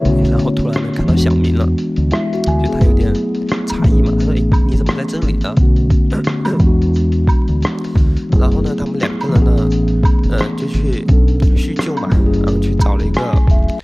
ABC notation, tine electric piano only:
X:1
M:4/4
L:1/16
Q:"Swing 16ths" 1/4=87
K:F#m
V:1 name="Tine electric piano"
[Ec] z8 z3 [G,Ee] F g [B,G]- | [B,G] z12 z3 | z16 | z16 |
z12 g2 e2 |]
V:2 name="Tine electric piano"
[C,D,A,B,CF]6 [E,G,B,DF]8- [E,G,B,DF]2 | [F,A,B,EG]6 [E,A,B,CG]8- [E,A,B,CG]2 | [D,A,B,CF]6 [E,G,B,DF]8- [E,G,B,DF]2 | [F,A,B,EG]6 [E,A,B,CG]8- [E,A,B,CG]2 |
[F,B,CDA]6 [F,A,CE=G^G]8- [F,A,CE=G^G]2 |]